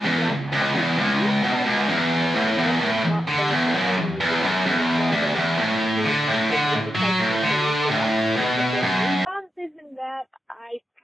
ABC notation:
X:1
M:4/4
L:1/8
Q:1/4=130
K:Dlyd
V:1 name="Distorted electric guitar" clef=bass
E,, C,, C,, E,, C,,2 B,, C,, | E,,2 A,, E,, A,, E,, D, E,, | F,, E,, E,, F,, E,,2 D,, E,, | A,,2 D, A,, D, A,, F, A,, |
D,2 A,,2 B,,2 F,,2 |]